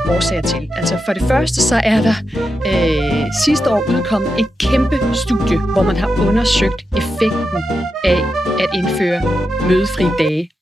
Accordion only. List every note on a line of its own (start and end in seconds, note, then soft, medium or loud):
0.10 0.33 E5 loud
0.35 0.39 E5 medium
0.47 0.57 C5 medium
0.71 1.18 E5 medium
2.36 2.46 A#4 medium
2.60 2.98 C5 medium
2.99 3.36 F5 medium
3.36 3.49 D#5 medium
3.51 3.74 D5 medium
3.75 4.46 C5 medium
4.66 4.86 D5 medium
4.89 5.24 C5 medium
5.27 5.65 G4 medium
5.66 5.79 G4 medium
5.81 5.90 G#4 medium
6.03 6.74 B4 medium
6.94 7.04 C5 loud
7.17 7.56 D5 medium
7.55 7.90 F5 loud
7.94 8.08 D#5 medium
8.09 8.32 C5 loud
8.33 8.71 D5 loud
8.71 9.09 G5 medium
9.09 9.23 F#5 medium
9.25 9.45 B4 loud
9.49 9.96 C5 medium
10.01 10.21 B4 medium
10.24 10.29 C5 medium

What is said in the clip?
årsager til. Altså for det første så er der øh, sidste år udkommet et kæmpe studie, hvor man har undersøgt effekten af at indføre mødefri dage